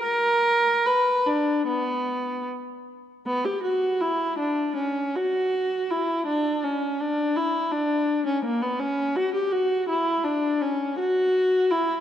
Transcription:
X:1
M:4/4
L:1/16
Q:1/4=81
K:Bm
V:1 name="Viola"
^A4 B2 D2 B,4 z4 | B, G F2 E2 D2 C2 F4 E2 | D2 C2 D2 E2 D3 C ^A, B, C2 | F G F2 E2 D2 C2 F4 E2 |]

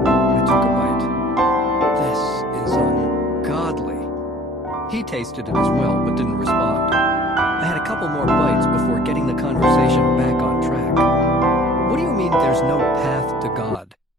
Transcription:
X:1
M:6/8
L:1/8
Q:3/8=44
K:Ador
V:1 name="Grand piano"
[eac'e'] [dgbd']2 [cfac'] [Adfa]2 | [^Adf^a]3 z [fac'd']2 | [dgbd']2 [eac'e'] [gc'e'g'] [fbd'f']2 | [eac'e']3 [cfac']3 |
[dgbd'] [cfac']2 [Begb] [Adfa]2 |]
V:2 name="Grand piano" clef=bass
[C,,G,B,CE]6 | [D,,F,^A,CD]6 | [C,,E,G,B,D]6 | [C,,E,G,B,D]3 [C,,E,G,B,D]3 |
[C,,E,G,B,E]6 |]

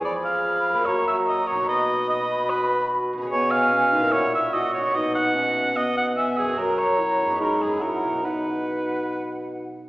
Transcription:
X:1
M:4/4
L:1/8
Q:1/4=146
K:B
V:1 name="Flute section"
_c'4 a4 | b8 | g4 f2 f2 | f2 d e f2 g2 |
a4 b2 f2 | f6- f z |]
V:2 name="Cor anglais"
=d =f3 c e ^d c | d2 d2 B2 z2 | c ^e3 c =e d c | d f3 d f e G |
A c3 A G A2 | B6 z2 |]
V:3 name="Clarinet"
G4 F4- | F8 | B,2 C D E2 F2 | D2 C2 B,2 B,2 |
F2 E2 D2 E2 | D6- D z |]
V:4 name="Harp"
[=F,,G,_C_A=d]4 [^F,,^A,F^c]4 | [B,,DFB]8 | [B,,CGc]4 [A,,EFc]4 | [B,,DFB]8 |
[F,,CFA]4 [G,,B,DB]2 [F,,CEF]2 | [B,,B,DF]8 |]
V:5 name="Bassoon" clef=bass
=F,4 ^F,4 | B,,8 | B,,4 A,,4 | B,,8 |
F,4 G,2 F,2 | B,,6- B,, z |]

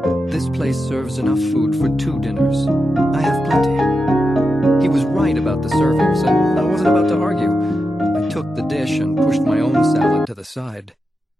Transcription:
X:1
M:3/4
L:1/16
Q:1/4=106
K:Abmix
V:1 name="Felt piano"
[=Ac]8 z4 | [K:Db] z4 [Dd]2 [Ee]2 [Ff]2 [Aa]2 | [Bgb]2 [Aa]2 [Gg]2 [Ee]2 [DBd]3 z | z4 [Bb]2 [Aa]2 [Gg]2 [Ee]2 |
[FAdf]6 z2 f e3 | z4 [Dd]2 [Ee]2 [Ff]2 [Aa]2 |]
V:2 name="Felt piano" clef=bass
F,,2 C,2 =A,4 _A,,2 E,2 | [K:Db] D,,2 A,,2 D,2 F,2 D,4 | D,,2 A,,2 D,2 B,2 D,4 | E,,2 B,,2 E,2 G,2 E,4 |
A,,2 F,2 A,,2 F,2 A,,2 E,2 | C2 E,2 C4 E,2 C2 |]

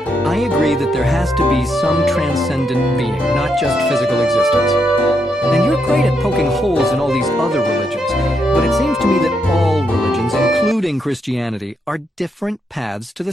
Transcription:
X:1
M:4/4
L:1/16
Q:"Swing" 1/4=134
K:C
V:1 name="Violin"
_B12 z2 d2- | d2 c4 B4 A2 c2 f2 | e2 d12 d2- | d2 c4 B4 z2 d2 c2 |
_B2 d4 c4 d4 c2- | [K:F] c2 B2 A4 G2 A2 d4 |]
V:2 name="Accordion"
z4 G2 G2 _B2 c3 z3 | z16 | z6 A2 B4- B z3 | z16 |
z8 z2 G2 _B4 | [K:F] z16 |]
V:3 name="Steel-string acoustic guitar"
[D,F,_B,DG]2 z2 [D,F,B,DG]2 z2 [C,G,B,EG]2 z2 [C,G,B,EG]2 z2 | [F,CDA]2 z2 [F,CDA]2 z2 [F,CDA]2 z2 [F,CDA]2 z2 | [D,F,CDA]2 z2 [D,F,CDA]2 z2 [D,F,B,DG]2 z2 [D,F,B,DG]2 z2 | [C,G,B,EG]2 z2 [C,G,B,EG]2 z2 [C,G,B,EG]2 z2 [C,G,B,EG]2 z2 |
[D,F,_B,DG]2 z2 [D,F,B,DG]2 z2 [C,G,B,EG]2 z2 [C,G,B,EG]2 z2 | [K:F] [F,CEA]2 z2 [F,CEA]2 z2 [F,CEA]2 z2 [F,CEA]2 z2 |]
V:4 name="Upright bass" clef=bass
G,,,8 C,,8 | F,,8 C,,8 | D,,8 G,,,8 | C,,4 C,,4 B,,,4 A,,,4 |
G,,,8 C,,8 | [K:F] F,,4 G,,4 F,,4 E,,2 z2 |]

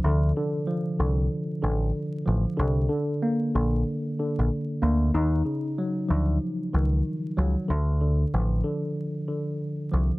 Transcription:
X:1
M:4/4
L:1/16
Q:"Swing 16ths" 1/4=94
K:Dphr
V:1 name="Tine electric piano" clef=bass
[C,D,F,]2 D,2 F,2 D,4 D,4 F,2 | D,2 D,2 B,2 D,4 D,4 B,2 | E2 _D,2 _G,2 F,4 E,4 G,2 | D,2 D,2 F,2 D,4 D,4 F,2 |]
V:2 name="Picked electric bass" clef=bass
D,,2 z4 C,,2 z2 A,,,2 z2 A,,, z | C,,2 z4 B,,,2 z3 B,,, z2 D,,2 | E,,2 z4 D,,2 z2 _D,,2 z2 D,, z | D,,4 A,,,2 z8 C,, z |]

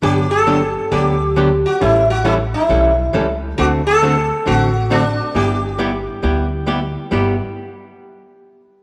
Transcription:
X:1
M:4/4
L:1/8
Q:"Swing" 1/4=136
K:G
V:1 name="Sitar"
G A3 G3 F | E F E E4 z | F A3 F2 D2 | G6 z2 |
z8 |]
V:2 name="Hollow-body jazz guitar"
[D,F,B,DG] z [D,F,B,DG] z [D,F,B,DG] z [D,F,B,DG] z | [E,G,^CEA] z [E,G,CEA] z [E,G,CEA] z [E,G,CEA] z | [D,A,CFA] z [D,A,CFA] z [D,A,CFA] z [D,A,CFA] z | [G,B,EG] z [G,B,EG] z [G,B,EG] z [G,B,EG] z |
[G,B,EG] z6 z |]
V:3 name="Upright bass" clef=bass
G,,,4 D,,4 | A,,,4 B,,,2 ^C,,2 | D,,4 A,,,4 | G,,,4 D,,4 |
G,,, z6 z |]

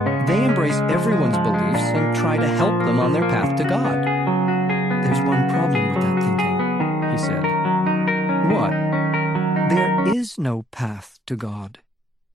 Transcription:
X:1
M:4/4
L:1/16
Q:1/4=71
K:Dbmix
V:1 name="Clean electric guitar"
[D,D] A, D A, F, A, F, A, [B,,=D] B, D B, F, B, F, B, | D, G C A G, G A C D, G C A G, G A C | E, E D B G, E B D E, E D B G, E B D |]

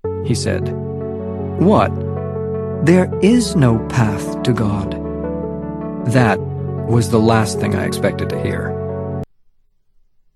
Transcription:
X:1
M:4/4
L:1/16
Q:1/4=156
K:F#m
V:1 name="Synth keys"
A2 G3 F2 A3 A4 G2 | F2 A2 A2 B2 A8 | A2 G3 F2 A3 A4 F2 | D2 A2 A2 B2 A8 |
A2 G3 F2 A3 A4 G2 | F2 A2 A2 B2 A8 |]
V:2 name="Tine electric piano" clef=bass
F,,2 C,2 F,2 A,4 A,2 F,2 C,2 | F,,2 C,2 F,2 A,4 A,2 F,2 C,2 | E,2 F,2 A,2 D4 D2 A,2 F,2 | E,2 F,2 A,2 D4 D2 A,2 F,2 |
F,,2 C,2 F,2 A,4 A,2 F,2 C,2 | F,,2 C,2 F,2 A,4 A,2 F,2 C,2 |]
V:3 name="Analog synth pad" clef=bass
[F,,C,A,F]16- | [F,,C,A,F]16 | [D,,D,F,E]16- | [D,,D,F,E]16 |
[F,,C,A,F]16- | [F,,C,A,F]16 |]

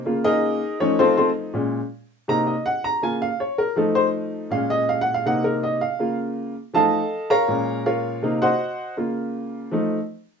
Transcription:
X:1
M:4/4
L:1/8
Q:1/4=161
K:Bbm
V:1 name="Upright piano"
z [EABe]3 [Dd] [CF=Ac] [CFAc] z | z4 b e g b | a f d B =A c z2 | f e (3f g f g B e f- |
f z3 [=Aef=a]3 [Bdfb]- | [Bdfb]2 [FBdf]3 [Gceg]3 | z8 |]
V:2 name="Upright piano"
[D,B,F]3 z [F,=A,E]4 | [B,,A,D] z3 [C,B,E] z3 | [D,B,F] z3 [F,=A,E]4 | [B,,A,D]4 [C,B,E]3 z |
[D,B,F]3 z [F,=A,E] z3 | [B,,A,D]4 [C,B,E] z3 | [D,B,F]4 [F,=A,E] z3 |]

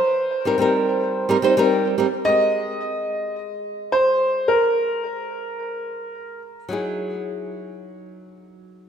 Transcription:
X:1
M:4/4
L:1/16
Q:1/4=108
K:Ab
V:1 name="Grand piano"
c12 z4 | e8 z4 c4 | B12- B2 z2 | z16 |]
V:2 name="Nylon-string guitar"
z3 [G,CEB] [G,CEB]4- [G,CEB] [G,CEB] [G,CEc] [G,CEB]3 [G,CEB] z | [A,CGB]16- | [A,CGB]16 | [^F,^D=E^G]16 |]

